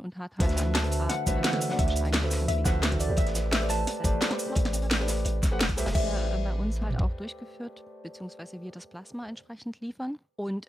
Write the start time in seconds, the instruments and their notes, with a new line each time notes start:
0.39 808-style bass D2, felt piano D3 A3 F#4 B4 C5 E5, kick, closed hi-hat
0.49 snare, closed hi-hat
0.57 snare, closed hi-hat, shaker
0.75 synth pluck A5, snare, closed hi-hat
0.82 felt piano D3 A3 F#4 B4 C5 E5, closed hi-hat
0.92 closed hi-hat, open hi-hat, shaker
1.09 synth pluck F#5, snare, closed hi-hat
1.26 808-style bass C2, felt piano D3 A3 F#4 B4 C5 E5, kick, closed hi-hat, shaker
1.44 synth pluck F#5, snare, closed hi-hat, shaker
1.52 felt piano D3 A3 F#4 B4 C5 E5, snare, closed hi-hat
1.62 closed hi-hat, open hi-hat, shaker
1.69 felt piano D3 A3 F#4 B4 C5 D5, synth pluck F#5, snare
1.79 808-style bass D2, synth pluck E5, kick, closed hi-hat
1.87 snare, closed hi-hat
1.96 closed hi-hat, shaker
2.05 closed hi-hat
2.13 snare, closed hi-hat
2.21 felt piano D3 A3 F#4 B4 C5 E5, snare
2.30 snare, closed hi-hat, open hi-hat, shaker
2.39 closed hi-hat
2.48 808-style bass D2, synth pluck E5, closed hi-hat
2.65 808-style bass D2, felt piano D3 A3 F#4 B4 C5 E5, synth pluck F#5, kick, snare, closed hi-hat, shaker
2.82 snare, closed hi-hat, shaker
2.91 felt piano D3 A3 F#4 B4 C5 E5, kick, snare, closed hi-hat
3.00 synth pluck D5, closed hi-hat, open hi-hat, shaker
3.07 808-style bass D2, felt piano A3 G4 B4 C5 D5
3.17 808-style bass A1, synth pluck E5, kick, closed hi-hat
3.26 snare, closed hi-hat
3.35 snare, closed hi-hat, shaker
3.52 synth pluck E5, snare, closed hi-hat
3.59 felt piano A3 G4 B4 C5 D5, closed hi-hat
3.69 synth pluck A5, snare, closed hi-hat, open hi-hat, shaker
3.87 snare, closed hi-hat
4.03 808-style bass G1, felt piano A3 G4 B4 C5 D5, kick, closed hi-hat, shaker
4.21 snare, closed hi-hat, shaker
4.30 felt piano A3 G4 B4 C5 D5, snare, closed hi-hat
4.39 open hi-hat, shaker
4.46 felt piano A3 G4 B4 C5 D5
4.55 808-style bass A1, kick, closed hi-hat
4.65 snare, closed hi-hat
4.73 closed hi-hat, shaker
4.82 closed hi-hat
4.91 snare, closed hi-hat
4.98 felt piano A3 G4 B4 C5 D5, snare
5.08 snare, closed hi-hat, open hi-hat, shaker
5.17 closed hi-hat
5.25 808-style bass A1, closed hi-hat
5.43 808-style bass A1, kick, snare, closed hi-hat, shaker
5.51 felt piano A3 G4 B4 C5 F#5
5.60 808-style bass E1, snare, closed hi-hat, shaker
5.69 808-style bass C2, kick, closed hi-hat
5.77 felt piano A3 G4 B4 C5 E5, snare, closed hi-hat, open hi-hat, shaker
5.86 808-style bass E1, snare, closed hi-hat
5.92 808-style bass A1, felt piano A3 G4 B4 C5, synth pluck E5, kick, crash
5.98 felt piano D5
6.82 mid tom
6.90 floor tom
6.99 kick